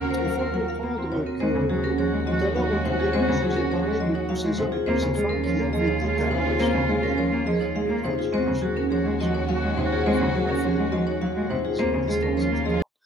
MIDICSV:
0, 0, Header, 1, 7, 480
1, 0, Start_track
1, 0, Tempo, 576923
1, 1169, Time_signature, 3, 2, 24, 8
1, 10669, End_track
2, 0, Start_track
2, 0, Title_t, "Marimba"
2, 0, Program_c, 0, 12
2, 0, Note_on_c, 0, 70, 65
2, 88, Note_on_c, 0, 72, 85
2, 126, Note_off_c, 0, 70, 0
2, 207, Note_on_c, 0, 77, 71
2, 245, Note_off_c, 0, 72, 0
2, 364, Note_off_c, 0, 77, 0
2, 448, Note_on_c, 0, 78, 75
2, 568, Note_on_c, 0, 77, 67
2, 605, Note_off_c, 0, 78, 0
2, 691, Note_on_c, 0, 82, 69
2, 725, Note_off_c, 0, 77, 0
2, 846, Note_off_c, 0, 82, 0
2, 930, Note_on_c, 0, 73, 70
2, 1052, Note_on_c, 0, 70, 64
2, 1086, Note_off_c, 0, 73, 0
2, 1168, Note_on_c, 0, 72, 95
2, 1206, Note_off_c, 0, 70, 0
2, 1325, Note_off_c, 0, 72, 0
2, 1411, Note_on_c, 0, 68, 83
2, 1531, Note_on_c, 0, 70, 93
2, 1566, Note_off_c, 0, 68, 0
2, 1651, Note_on_c, 0, 73, 83
2, 1686, Note_off_c, 0, 70, 0
2, 1806, Note_off_c, 0, 73, 0
2, 1888, Note_on_c, 0, 75, 90
2, 2011, Note_on_c, 0, 73, 84
2, 2045, Note_off_c, 0, 75, 0
2, 2129, Note_on_c, 0, 77, 81
2, 2166, Note_off_c, 0, 73, 0
2, 2285, Note_off_c, 0, 77, 0
2, 2374, Note_on_c, 0, 72, 80
2, 2489, Note_on_c, 0, 68, 81
2, 2527, Note_off_c, 0, 72, 0
2, 2606, Note_on_c, 0, 72, 101
2, 2645, Note_off_c, 0, 68, 0
2, 2764, Note_off_c, 0, 72, 0
2, 2847, Note_on_c, 0, 68, 77
2, 2966, Note_on_c, 0, 70, 98
2, 3005, Note_off_c, 0, 68, 0
2, 3091, Note_on_c, 0, 73, 81
2, 3124, Note_off_c, 0, 70, 0
2, 3246, Note_off_c, 0, 73, 0
2, 3331, Note_on_c, 0, 75, 95
2, 3455, Note_on_c, 0, 73, 78
2, 3486, Note_off_c, 0, 75, 0
2, 3568, Note_on_c, 0, 77, 84
2, 3607, Note_off_c, 0, 73, 0
2, 3725, Note_off_c, 0, 77, 0
2, 3811, Note_on_c, 0, 72, 81
2, 3927, Note_on_c, 0, 68, 86
2, 3966, Note_off_c, 0, 72, 0
2, 4047, Note_on_c, 0, 72, 95
2, 4085, Note_off_c, 0, 68, 0
2, 4204, Note_off_c, 0, 72, 0
2, 4286, Note_on_c, 0, 68, 79
2, 4404, Note_on_c, 0, 70, 93
2, 4444, Note_off_c, 0, 68, 0
2, 4524, Note_on_c, 0, 73, 81
2, 4563, Note_off_c, 0, 70, 0
2, 4683, Note_off_c, 0, 73, 0
2, 4766, Note_on_c, 0, 75, 91
2, 4889, Note_on_c, 0, 73, 78
2, 4924, Note_off_c, 0, 75, 0
2, 5005, Note_on_c, 0, 77, 80
2, 5045, Note_off_c, 0, 73, 0
2, 5164, Note_off_c, 0, 77, 0
2, 5251, Note_on_c, 0, 72, 84
2, 5372, Note_on_c, 0, 68, 82
2, 5406, Note_off_c, 0, 72, 0
2, 5487, Note_on_c, 0, 72, 99
2, 5526, Note_off_c, 0, 68, 0
2, 5644, Note_off_c, 0, 72, 0
2, 5735, Note_on_c, 0, 68, 74
2, 5850, Note_on_c, 0, 70, 94
2, 5887, Note_off_c, 0, 68, 0
2, 5973, Note_on_c, 0, 73, 82
2, 6005, Note_off_c, 0, 70, 0
2, 6127, Note_off_c, 0, 73, 0
2, 6214, Note_on_c, 0, 75, 95
2, 6335, Note_on_c, 0, 73, 81
2, 6367, Note_off_c, 0, 75, 0
2, 6454, Note_on_c, 0, 77, 78
2, 6487, Note_off_c, 0, 73, 0
2, 6607, Note_off_c, 0, 77, 0
2, 6695, Note_on_c, 0, 72, 85
2, 6813, Note_on_c, 0, 68, 87
2, 6847, Note_off_c, 0, 72, 0
2, 6936, Note_on_c, 0, 72, 100
2, 6966, Note_off_c, 0, 68, 0
2, 7088, Note_off_c, 0, 72, 0
2, 7171, Note_on_c, 0, 68, 79
2, 7296, Note_on_c, 0, 70, 98
2, 7326, Note_off_c, 0, 68, 0
2, 7421, Note_on_c, 0, 73, 86
2, 7448, Note_off_c, 0, 70, 0
2, 7569, Note_off_c, 0, 73, 0
2, 7660, Note_on_c, 0, 75, 96
2, 7776, Note_on_c, 0, 73, 83
2, 7809, Note_off_c, 0, 75, 0
2, 7892, Note_on_c, 0, 77, 82
2, 7927, Note_off_c, 0, 73, 0
2, 8046, Note_off_c, 0, 77, 0
2, 8132, Note_on_c, 0, 72, 85
2, 8258, Note_on_c, 0, 68, 87
2, 8286, Note_off_c, 0, 72, 0
2, 8372, Note_on_c, 0, 72, 104
2, 8408, Note_off_c, 0, 68, 0
2, 8526, Note_off_c, 0, 72, 0
2, 8613, Note_on_c, 0, 68, 80
2, 8726, Note_on_c, 0, 70, 100
2, 8767, Note_off_c, 0, 68, 0
2, 8849, Note_on_c, 0, 73, 84
2, 8884, Note_off_c, 0, 70, 0
2, 9005, Note_off_c, 0, 73, 0
2, 9087, Note_on_c, 0, 75, 94
2, 9209, Note_on_c, 0, 73, 87
2, 9244, Note_off_c, 0, 75, 0
2, 9332, Note_on_c, 0, 77, 82
2, 9365, Note_off_c, 0, 73, 0
2, 9486, Note_off_c, 0, 77, 0
2, 9573, Note_on_c, 0, 72, 86
2, 9691, Note_on_c, 0, 68, 85
2, 9726, Note_off_c, 0, 72, 0
2, 9810, Note_on_c, 0, 72, 104
2, 9846, Note_off_c, 0, 68, 0
2, 9965, Note_off_c, 0, 72, 0
2, 10053, Note_on_c, 0, 68, 80
2, 10172, Note_on_c, 0, 70, 97
2, 10207, Note_off_c, 0, 68, 0
2, 10293, Note_on_c, 0, 73, 82
2, 10326, Note_off_c, 0, 70, 0
2, 10447, Note_off_c, 0, 73, 0
2, 10528, Note_on_c, 0, 75, 86
2, 10669, Note_off_c, 0, 75, 0
2, 10669, End_track
3, 0, Start_track
3, 0, Title_t, "Oboe"
3, 0, Program_c, 1, 68
3, 0, Note_on_c, 1, 70, 93
3, 1016, Note_off_c, 1, 70, 0
3, 1177, Note_on_c, 1, 66, 50
3, 1350, Note_off_c, 1, 66, 0
3, 1425, Note_on_c, 1, 66, 63
3, 1599, Note_off_c, 1, 66, 0
3, 1669, Note_on_c, 1, 66, 73
3, 1846, Note_off_c, 1, 66, 0
3, 1922, Note_on_c, 1, 66, 79
3, 2098, Note_off_c, 1, 66, 0
3, 2169, Note_on_c, 1, 66, 91
3, 2346, Note_off_c, 1, 66, 0
3, 2429, Note_on_c, 1, 66, 93
3, 2603, Note_off_c, 1, 66, 0
3, 2678, Note_on_c, 1, 66, 90
3, 2852, Note_off_c, 1, 66, 0
3, 2927, Note_on_c, 1, 66, 86
3, 3102, Note_off_c, 1, 66, 0
3, 3176, Note_on_c, 1, 66, 69
3, 3352, Note_off_c, 1, 66, 0
3, 3427, Note_on_c, 1, 66, 57
3, 3602, Note_off_c, 1, 66, 0
3, 3676, Note_on_c, 1, 66, 46
3, 3852, Note_off_c, 1, 66, 0
3, 4045, Note_on_c, 1, 65, 47
3, 4222, Note_off_c, 1, 65, 0
3, 4299, Note_on_c, 1, 65, 61
3, 4475, Note_off_c, 1, 65, 0
3, 4548, Note_on_c, 1, 65, 70
3, 4725, Note_off_c, 1, 65, 0
3, 4806, Note_on_c, 1, 65, 82
3, 4980, Note_off_c, 1, 65, 0
3, 5055, Note_on_c, 1, 65, 84
3, 5230, Note_off_c, 1, 65, 0
3, 5304, Note_on_c, 1, 65, 92
3, 5480, Note_off_c, 1, 65, 0
3, 5561, Note_on_c, 1, 65, 89
3, 5734, Note_off_c, 1, 65, 0
3, 5810, Note_on_c, 1, 65, 85
3, 5984, Note_off_c, 1, 65, 0
3, 6061, Note_on_c, 1, 65, 69
3, 6235, Note_off_c, 1, 65, 0
3, 6310, Note_on_c, 1, 65, 56
3, 6485, Note_off_c, 1, 65, 0
3, 6561, Note_on_c, 1, 65, 46
3, 6735, Note_off_c, 1, 65, 0
3, 6933, Note_on_c, 1, 66, 50
3, 7108, Note_off_c, 1, 66, 0
3, 7188, Note_on_c, 1, 66, 64
3, 7361, Note_off_c, 1, 66, 0
3, 7436, Note_on_c, 1, 66, 75
3, 7610, Note_off_c, 1, 66, 0
3, 7692, Note_on_c, 1, 66, 80
3, 7864, Note_off_c, 1, 66, 0
3, 7943, Note_on_c, 1, 66, 97
3, 8115, Note_off_c, 1, 66, 0
3, 8195, Note_on_c, 1, 66, 95
3, 8366, Note_off_c, 1, 66, 0
3, 8443, Note_on_c, 1, 66, 96
3, 8616, Note_off_c, 1, 66, 0
3, 8695, Note_on_c, 1, 66, 89
3, 8867, Note_off_c, 1, 66, 0
3, 8941, Note_on_c, 1, 66, 75
3, 9115, Note_off_c, 1, 66, 0
3, 9194, Note_on_c, 1, 66, 64
3, 9367, Note_off_c, 1, 66, 0
3, 9443, Note_on_c, 1, 66, 50
3, 9617, Note_off_c, 1, 66, 0
3, 9816, Note_on_c, 1, 65, 49
3, 9989, Note_off_c, 1, 65, 0
3, 10073, Note_on_c, 1, 65, 66
3, 10244, Note_off_c, 1, 65, 0
3, 10321, Note_on_c, 1, 65, 72
3, 10493, Note_off_c, 1, 65, 0
3, 10573, Note_on_c, 1, 65, 80
3, 10669, Note_off_c, 1, 65, 0
3, 10669, End_track
4, 0, Start_track
4, 0, Title_t, "String section"
4, 0, Program_c, 2, 48
4, 0, Note_on_c, 2, 66, 98
4, 0, Note_on_c, 2, 70, 99
4, 1016, Note_off_c, 2, 66, 0
4, 1016, Note_off_c, 2, 70, 0
4, 1176, Note_on_c, 2, 61, 94
4, 1176, Note_on_c, 2, 66, 92
4, 3899, Note_off_c, 2, 61, 0
4, 3899, Note_off_c, 2, 66, 0
4, 4045, Note_on_c, 2, 61, 91
4, 4047, Note_on_c, 2, 65, 93
4, 6774, Note_off_c, 2, 61, 0
4, 6775, Note_off_c, 2, 65, 0
4, 6933, Note_on_c, 2, 61, 99
4, 6934, Note_on_c, 2, 66, 103
4, 9658, Note_off_c, 2, 61, 0
4, 9658, Note_off_c, 2, 66, 0
4, 9818, Note_on_c, 2, 65, 92
4, 9819, Note_on_c, 2, 61, 97
4, 10669, Note_off_c, 2, 61, 0
4, 10669, Note_off_c, 2, 65, 0
4, 10669, End_track
5, 0, Start_track
5, 0, Title_t, "Vibraphone"
5, 0, Program_c, 3, 11
5, 0, Note_on_c, 3, 61, 85
5, 83, Note_on_c, 3, 72, 66
5, 123, Note_off_c, 3, 61, 0
5, 243, Note_off_c, 3, 72, 0
5, 325, Note_on_c, 3, 70, 83
5, 448, Note_on_c, 3, 65, 66
5, 484, Note_off_c, 3, 70, 0
5, 565, Note_on_c, 3, 70, 69
5, 605, Note_off_c, 3, 65, 0
5, 724, Note_off_c, 3, 70, 0
5, 807, Note_on_c, 3, 65, 62
5, 931, Note_on_c, 3, 66, 71
5, 964, Note_off_c, 3, 65, 0
5, 1050, Note_on_c, 3, 60, 79
5, 1086, Note_off_c, 3, 66, 0
5, 1159, Note_off_c, 3, 60, 0
5, 1169, Note_on_c, 3, 60, 97
5, 1325, Note_off_c, 3, 60, 0
5, 1408, Note_on_c, 3, 66, 85
5, 1526, Note_on_c, 3, 61, 100
5, 1565, Note_off_c, 3, 66, 0
5, 1649, Note_on_c, 3, 68, 80
5, 1684, Note_off_c, 3, 61, 0
5, 1805, Note_off_c, 3, 68, 0
5, 1889, Note_on_c, 3, 66, 100
5, 2011, Note_on_c, 3, 63, 82
5, 2045, Note_off_c, 3, 66, 0
5, 2130, Note_on_c, 3, 66, 82
5, 2166, Note_off_c, 3, 63, 0
5, 2286, Note_off_c, 3, 66, 0
5, 2370, Note_on_c, 3, 63, 82
5, 2487, Note_on_c, 3, 65, 74
5, 2525, Note_off_c, 3, 63, 0
5, 2608, Note_on_c, 3, 60, 97
5, 2644, Note_off_c, 3, 65, 0
5, 2765, Note_off_c, 3, 60, 0
5, 2850, Note_on_c, 3, 66, 79
5, 2972, Note_on_c, 3, 61, 93
5, 3006, Note_off_c, 3, 66, 0
5, 3092, Note_on_c, 3, 68, 80
5, 3126, Note_off_c, 3, 61, 0
5, 3246, Note_off_c, 3, 68, 0
5, 3332, Note_on_c, 3, 66, 93
5, 3450, Note_on_c, 3, 63, 75
5, 3486, Note_off_c, 3, 66, 0
5, 3575, Note_on_c, 3, 66, 83
5, 3605, Note_off_c, 3, 63, 0
5, 3727, Note_off_c, 3, 66, 0
5, 3812, Note_on_c, 3, 63, 80
5, 3931, Note_on_c, 3, 65, 82
5, 3966, Note_off_c, 3, 63, 0
5, 4050, Note_on_c, 3, 60, 94
5, 4086, Note_off_c, 3, 65, 0
5, 4205, Note_off_c, 3, 60, 0
5, 4288, Note_on_c, 3, 68, 75
5, 4411, Note_on_c, 3, 61, 93
5, 4445, Note_off_c, 3, 68, 0
5, 4528, Note_on_c, 3, 70, 78
5, 4566, Note_off_c, 3, 61, 0
5, 4685, Note_off_c, 3, 70, 0
5, 4771, Note_on_c, 3, 68, 96
5, 4888, Note_on_c, 3, 63, 81
5, 4926, Note_off_c, 3, 68, 0
5, 5007, Note_on_c, 3, 68, 74
5, 5045, Note_off_c, 3, 63, 0
5, 5164, Note_off_c, 3, 68, 0
5, 5248, Note_on_c, 3, 63, 85
5, 5364, Note_on_c, 3, 65, 79
5, 5405, Note_off_c, 3, 63, 0
5, 5488, Note_on_c, 3, 60, 99
5, 5523, Note_off_c, 3, 65, 0
5, 5645, Note_off_c, 3, 60, 0
5, 5725, Note_on_c, 3, 68, 80
5, 5847, Note_on_c, 3, 61, 100
5, 5884, Note_off_c, 3, 68, 0
5, 5968, Note_on_c, 3, 70, 80
5, 6004, Note_off_c, 3, 61, 0
5, 6125, Note_off_c, 3, 70, 0
5, 6208, Note_on_c, 3, 68, 97
5, 6330, Note_on_c, 3, 63, 81
5, 6365, Note_off_c, 3, 68, 0
5, 6449, Note_on_c, 3, 68, 80
5, 6485, Note_off_c, 3, 63, 0
5, 6605, Note_off_c, 3, 68, 0
5, 6689, Note_on_c, 3, 63, 81
5, 6807, Note_on_c, 3, 65, 80
5, 6845, Note_off_c, 3, 63, 0
5, 6928, Note_on_c, 3, 60, 101
5, 6964, Note_off_c, 3, 65, 0
5, 7085, Note_off_c, 3, 60, 0
5, 7171, Note_on_c, 3, 66, 78
5, 7292, Note_on_c, 3, 61, 104
5, 7326, Note_off_c, 3, 66, 0
5, 7409, Note_on_c, 3, 68, 85
5, 7446, Note_off_c, 3, 61, 0
5, 7565, Note_off_c, 3, 68, 0
5, 7655, Note_on_c, 3, 66, 99
5, 7774, Note_on_c, 3, 63, 80
5, 7807, Note_off_c, 3, 66, 0
5, 7894, Note_on_c, 3, 66, 84
5, 7927, Note_off_c, 3, 63, 0
5, 8047, Note_off_c, 3, 66, 0
5, 8134, Note_on_c, 3, 63, 86
5, 8256, Note_on_c, 3, 65, 77
5, 8287, Note_off_c, 3, 63, 0
5, 8376, Note_on_c, 3, 60, 99
5, 8407, Note_off_c, 3, 65, 0
5, 8527, Note_off_c, 3, 60, 0
5, 8615, Note_on_c, 3, 66, 82
5, 8732, Note_on_c, 3, 61, 102
5, 8767, Note_off_c, 3, 66, 0
5, 8854, Note_on_c, 3, 68, 80
5, 8886, Note_off_c, 3, 61, 0
5, 9007, Note_off_c, 3, 68, 0
5, 9090, Note_on_c, 3, 66, 97
5, 9211, Note_on_c, 3, 63, 79
5, 9245, Note_off_c, 3, 66, 0
5, 9330, Note_on_c, 3, 66, 86
5, 9366, Note_off_c, 3, 63, 0
5, 9485, Note_off_c, 3, 66, 0
5, 9570, Note_on_c, 3, 63, 85
5, 9689, Note_on_c, 3, 65, 83
5, 9726, Note_off_c, 3, 63, 0
5, 9806, Note_on_c, 3, 60, 101
5, 9845, Note_off_c, 3, 65, 0
5, 9964, Note_off_c, 3, 60, 0
5, 10047, Note_on_c, 3, 68, 79
5, 10169, Note_on_c, 3, 61, 93
5, 10204, Note_off_c, 3, 68, 0
5, 10292, Note_on_c, 3, 70, 78
5, 10325, Note_off_c, 3, 61, 0
5, 10446, Note_off_c, 3, 70, 0
5, 10532, Note_on_c, 3, 68, 92
5, 10669, Note_off_c, 3, 68, 0
5, 10669, End_track
6, 0, Start_track
6, 0, Title_t, "Cello"
6, 0, Program_c, 4, 42
6, 204, Note_on_c, 4, 54, 70
6, 296, Note_off_c, 4, 54, 0
6, 328, Note_on_c, 4, 60, 68
6, 418, Note_off_c, 4, 60, 0
6, 443, Note_on_c, 4, 54, 80
6, 535, Note_off_c, 4, 54, 0
6, 688, Note_on_c, 4, 58, 62
6, 779, Note_off_c, 4, 58, 0
6, 811, Note_on_c, 4, 60, 77
6, 900, Note_off_c, 4, 60, 0
6, 928, Note_on_c, 4, 48, 63
6, 1018, Note_off_c, 4, 48, 0
6, 1171, Note_on_c, 4, 56, 96
6, 1260, Note_off_c, 4, 56, 0
6, 1292, Note_on_c, 4, 49, 81
6, 1381, Note_off_c, 4, 49, 0
6, 1409, Note_on_c, 4, 54, 86
6, 1499, Note_off_c, 4, 54, 0
6, 1648, Note_on_c, 4, 53, 84
6, 1738, Note_off_c, 4, 53, 0
6, 1766, Note_on_c, 4, 56, 78
6, 1857, Note_off_c, 4, 56, 0
6, 1887, Note_on_c, 4, 53, 94
6, 1978, Note_off_c, 4, 53, 0
6, 2130, Note_on_c, 4, 54, 76
6, 2220, Note_off_c, 4, 54, 0
6, 2251, Note_on_c, 4, 56, 95
6, 2340, Note_off_c, 4, 56, 0
6, 2371, Note_on_c, 4, 48, 81
6, 2461, Note_off_c, 4, 48, 0
6, 2612, Note_on_c, 4, 56, 99
6, 2701, Note_off_c, 4, 56, 0
6, 2735, Note_on_c, 4, 49, 83
6, 2823, Note_off_c, 4, 49, 0
6, 2853, Note_on_c, 4, 54, 88
6, 2941, Note_off_c, 4, 54, 0
6, 3091, Note_on_c, 4, 53, 78
6, 3180, Note_off_c, 4, 53, 0
6, 3215, Note_on_c, 4, 56, 80
6, 3303, Note_off_c, 4, 56, 0
6, 3331, Note_on_c, 4, 53, 94
6, 3420, Note_off_c, 4, 53, 0
6, 3576, Note_on_c, 4, 54, 78
6, 3664, Note_off_c, 4, 54, 0
6, 3695, Note_on_c, 4, 56, 93
6, 3783, Note_off_c, 4, 56, 0
6, 3816, Note_on_c, 4, 48, 76
6, 3904, Note_off_c, 4, 48, 0
6, 4056, Note_on_c, 4, 58, 96
6, 4143, Note_off_c, 4, 58, 0
6, 4175, Note_on_c, 4, 49, 83
6, 4263, Note_off_c, 4, 49, 0
6, 4296, Note_on_c, 4, 56, 82
6, 4383, Note_off_c, 4, 56, 0
6, 4535, Note_on_c, 4, 53, 83
6, 4623, Note_off_c, 4, 53, 0
6, 4654, Note_on_c, 4, 58, 77
6, 4742, Note_off_c, 4, 58, 0
6, 4772, Note_on_c, 4, 53, 96
6, 4861, Note_off_c, 4, 53, 0
6, 5013, Note_on_c, 4, 56, 74
6, 5101, Note_off_c, 4, 56, 0
6, 5130, Note_on_c, 4, 58, 93
6, 5220, Note_off_c, 4, 58, 0
6, 5247, Note_on_c, 4, 48, 79
6, 5338, Note_off_c, 4, 48, 0
6, 5487, Note_on_c, 4, 58, 97
6, 5578, Note_off_c, 4, 58, 0
6, 5609, Note_on_c, 4, 49, 80
6, 5699, Note_off_c, 4, 49, 0
6, 5725, Note_on_c, 4, 56, 86
6, 5817, Note_off_c, 4, 56, 0
6, 5970, Note_on_c, 4, 53, 85
6, 6060, Note_off_c, 4, 53, 0
6, 6091, Note_on_c, 4, 58, 82
6, 6181, Note_off_c, 4, 58, 0
6, 6203, Note_on_c, 4, 53, 94
6, 6295, Note_off_c, 4, 53, 0
6, 6447, Note_on_c, 4, 56, 79
6, 6538, Note_off_c, 4, 56, 0
6, 6562, Note_on_c, 4, 58, 91
6, 6655, Note_off_c, 4, 58, 0
6, 6687, Note_on_c, 4, 48, 83
6, 6778, Note_off_c, 4, 48, 0
6, 6925, Note_on_c, 4, 56, 96
6, 7017, Note_off_c, 4, 56, 0
6, 7047, Note_on_c, 4, 49, 81
6, 7138, Note_off_c, 4, 49, 0
6, 7166, Note_on_c, 4, 54, 85
6, 7257, Note_off_c, 4, 54, 0
6, 7409, Note_on_c, 4, 53, 88
6, 7499, Note_off_c, 4, 53, 0
6, 7529, Note_on_c, 4, 56, 83
6, 7619, Note_off_c, 4, 56, 0
6, 7650, Note_on_c, 4, 53, 97
6, 7739, Note_off_c, 4, 53, 0
6, 7892, Note_on_c, 4, 54, 78
6, 7981, Note_off_c, 4, 54, 0
6, 8011, Note_on_c, 4, 56, 100
6, 8101, Note_off_c, 4, 56, 0
6, 8127, Note_on_c, 4, 48, 86
6, 8218, Note_off_c, 4, 48, 0
6, 8370, Note_on_c, 4, 56, 108
6, 8460, Note_off_c, 4, 56, 0
6, 8492, Note_on_c, 4, 49, 87
6, 8581, Note_off_c, 4, 49, 0
6, 8612, Note_on_c, 4, 54, 88
6, 8701, Note_off_c, 4, 54, 0
6, 8850, Note_on_c, 4, 53, 92
6, 8940, Note_off_c, 4, 53, 0
6, 8975, Note_on_c, 4, 56, 85
6, 9063, Note_off_c, 4, 56, 0
6, 9089, Note_on_c, 4, 53, 102
6, 9179, Note_off_c, 4, 53, 0
6, 9330, Note_on_c, 4, 54, 81
6, 9420, Note_off_c, 4, 54, 0
6, 9449, Note_on_c, 4, 56, 94
6, 9539, Note_off_c, 4, 56, 0
6, 9567, Note_on_c, 4, 48, 84
6, 9658, Note_off_c, 4, 48, 0
6, 9810, Note_on_c, 4, 58, 99
6, 9899, Note_off_c, 4, 58, 0
6, 9931, Note_on_c, 4, 49, 81
6, 10020, Note_off_c, 4, 49, 0
6, 10047, Note_on_c, 4, 56, 86
6, 10138, Note_off_c, 4, 56, 0
6, 10287, Note_on_c, 4, 53, 81
6, 10378, Note_off_c, 4, 53, 0
6, 10407, Note_on_c, 4, 58, 77
6, 10498, Note_off_c, 4, 58, 0
6, 10527, Note_on_c, 4, 53, 91
6, 10618, Note_off_c, 4, 53, 0
6, 10669, End_track
7, 0, Start_track
7, 0, Title_t, "Double bass"
7, 0, Program_c, 5, 43
7, 0, Note_on_c, 5, 39, 79
7, 1039, Note_off_c, 5, 39, 0
7, 1172, Note_on_c, 5, 39, 77
7, 3921, Note_off_c, 5, 39, 0
7, 4051, Note_on_c, 5, 39, 78
7, 6801, Note_off_c, 5, 39, 0
7, 6933, Note_on_c, 5, 39, 80
7, 9682, Note_off_c, 5, 39, 0
7, 9818, Note_on_c, 5, 39, 80
7, 10669, Note_off_c, 5, 39, 0
7, 10669, End_track
0, 0, End_of_file